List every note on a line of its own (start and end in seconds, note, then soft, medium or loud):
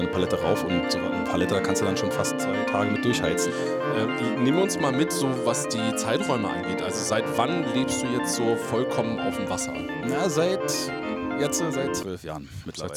0.00 2.80 A#2 medium
0.00 0.17 A4 medium
0.00 0.17 A#4 loud
0.12 0.23 C3 medium
0.12 0.36 D4 medium
0.12 0.27 C5 medium
0.27 0.45 C5 medium
0.27 0.45 D5 medium
0.41 0.51 D3 loud
0.41 0.65 D4 medium
0.41 0.59 A#4 loud
0.55 0.73 C4 medium
0.55 0.73 D5 medium
0.69 0.80 C4 medium
0.69 0.88 F5 medium
0.74 0.95 D4 medium
0.83 0.94 A#3 medium
0.83 1.01 C5 medium
0.83 1.02 D5 loud
0.97 1.16 C4 medium
0.97 1.16 A#4 medium
1.04 1.24 D4 medium
1.11 1.22 A3 medium
1.11 1.30 F5 medium
1.26 1.44 D4 medium
1.26 1.44 C5 medium
1.34 1.54 D4 medium
1.40 1.50 F3 medium
1.40 1.54 A5 medium
1.54 1.64 A3 medium
1.54 1.72 A#4 loud
1.54 1.72 F5 medium
1.63 1.83 D4 medium
1.68 1.87 A4 medium
1.68 1.87 A#4 loud
1.82 1.93 C3 medium
1.82 1.96 C5 medium
1.93 2.13 D4 medium
1.97 2.15 C5 loud
1.97 2.15 D5 medium
2.11 2.21 D3 loud
2.11 2.29 A#4 loud
2.22 2.43 C4 medium
2.22 2.43 D4 medium
2.22 2.43 D5 loud
2.39 2.50 C4 medium
2.39 2.57 F5 medium
2.52 2.63 A#3 loud
2.52 2.72 D4 soft
2.52 2.71 C5 medium
2.52 2.72 D5 loud
2.67 2.86 C4 medium
2.67 2.86 A#4 loud
2.81 2.92 A3 medium
2.81 3.00 F5 medium
2.96 6.20 F2 medium
2.96 3.14 D4 medium
2.96 3.16 D#4 soft
2.96 3.14 D5 loud
3.10 3.20 D#3 loud
3.10 3.24 A5 loud
3.24 3.34 F3 medium
3.24 3.46 D#4 medium
3.24 3.42 A4 loud
3.24 3.42 F5 medium
3.38 3.56 F4 medium
3.38 3.52 C5 loud
3.52 3.63 C3 medium
3.52 3.75 D#4 medium
3.52 3.66 D5 medium
3.66 3.85 C5 loud
3.66 3.80 D#5 medium
3.80 3.91 D3 loud
3.80 4.05 D#4 medium
3.80 3.94 C5 loud
3.95 4.13 C4 loud
3.95 4.13 D#5 medium
4.09 4.19 C4 medium
4.09 4.27 F5 medium
4.14 4.35 D#4 medium
4.23 4.33 A3 medium
4.23 4.41 C5 medium
4.23 4.36 D#5 loud
4.37 4.55 C4 medium
4.37 4.55 C5 medium
4.44 4.64 D#4 medium
4.51 4.62 F3 medium
4.51 4.69 F5 medium
4.66 4.84 D4 medium
4.66 4.84 D5 medium
4.73 4.94 D#4 medium
4.79 4.90 D#3 medium
4.79 4.93 A5 medium
4.94 5.04 F3 medium
4.94 5.12 A4 medium
4.94 5.12 F5 medium
5.02 5.23 D#4 medium
5.08 5.26 F4 medium
5.08 5.22 C5 medium
5.22 5.33 C3 medium
5.22 5.35 D5 medium
5.33 5.53 D#4 medium
5.33 5.54 C5 medium
5.33 5.49 D#5 medium
5.50 5.61 D3 medium
5.50 5.64 C5 medium
5.62 5.83 C4 medium
5.62 5.82 D#4 medium
5.62 5.83 D#5 medium
5.78 5.89 C4 medium
5.78 5.97 F5 medium
5.92 6.03 A3 medium
5.92 6.12 D#4 soft
5.92 6.11 C5 medium
5.92 6.06 D#5 medium
6.07 6.25 C4 medium
6.07 6.25 C5 medium
6.20 6.31 F3 medium
6.20 6.39 F5 medium
6.35 9.59 A#2 medium
6.35 6.56 D4 soft
6.35 6.54 D4 medium
6.35 6.53 C5 medium
6.49 6.60 F3 medium
6.49 6.63 A5 medium
6.63 6.74 A3 medium
6.63 6.85 D4 medium
6.63 6.82 A#4 medium
6.63 6.82 F5 medium
6.78 6.96 A4 medium
6.78 6.96 A#4 loud
6.92 7.02 C3 medium
6.92 7.15 D4 medium
6.92 7.06 C5 medium
7.06 7.24 C5 medium
7.06 7.24 D5 medium
7.20 7.31 D3 medium
7.20 7.44 D4 medium
7.20 7.38 A#4 medium
7.34 7.53 C4 medium
7.34 7.53 D5 medium
7.48 7.59 C4 medium
7.48 7.67 F5 medium
7.54 7.74 D4 medium
7.63 7.73 A#3 medium
7.63 7.81 C5 medium
7.63 7.81 D5 medium
7.77 7.95 C4 medium
7.77 7.95 A#4 medium
7.83 8.04 D4 medium
7.91 8.09 F5 medium
8.05 8.23 D4 medium
8.05 8.23 C5 medium
8.13 8.33 D4 medium
8.19 8.30 F3 medium
8.19 8.33 A5 medium
8.33 8.44 A3 medium
8.33 8.52 A#4 medium
8.33 8.52 F5 medium
8.42 8.63 D4 medium
8.48 8.66 A4 medium
8.48 8.66 A#4 medium
8.62 8.72 C3 medium
8.62 8.75 C5 medium
8.71 8.92 D4 medium
8.76 8.94 C5 medium
8.76 8.94 D5 medium
8.90 9.01 D3 medium
8.90 9.08 A#4 medium
9.01 9.22 C4 medium
9.01 9.22 D4 medium
9.01 9.22 D5 medium
9.18 9.29 C4 medium
9.18 9.36 F5 medium
9.30 9.43 A#3 medium
9.30 9.51 D4 soft
9.30 9.51 C5 medium
9.30 9.51 D5 medium
9.46 9.65 C4 medium
9.46 9.65 A#4 medium
9.61 9.79 F5 medium
9.75 12.03 F2 medium
9.75 9.93 D4 medium
9.75 9.95 D#4 soft
9.75 9.93 D5 medium
9.89 10.00 D#3 medium
9.89 10.02 A5 medium
10.03 10.14 F3 medium
10.03 10.25 D#4 medium
10.03 10.21 A4 medium
10.03 10.21 F5 medium
10.17 10.36 F4 medium
10.17 10.31 C5 loud
10.32 10.42 C3 medium
10.32 10.54 D#4 medium
10.32 10.46 D5 medium
10.45 10.64 C5 medium
10.45 10.60 D#5 medium
10.60 10.70 D3 medium
10.60 10.84 D#4 medium
10.60 10.74 C5 medium
10.74 10.92 C4 medium
10.74 10.92 D#5 medium
10.88 10.99 C4 medium
10.88 11.06 F5 medium
10.93 11.14 D#4 medium
11.02 11.13 A3 medium
11.02 11.20 C5 medium
11.02 11.17 D#5 medium
11.16 11.35 C4 medium
11.16 11.35 C5 medium
11.22 11.43 D#4 medium
11.31 11.49 F5 medium
11.45 11.63 D4 medium
11.45 11.63 D5 medium
11.52 11.73 D#4 medium
11.59 11.69 D#3 medium
11.59 11.73 A5 medium
11.73 11.83 F3 medium
11.73 11.91 A4 medium
11.73 11.91 F5 medium
11.81 12.02 D#4 medium
11.87 12.03 F4 medium
11.87 12.01 C5 medium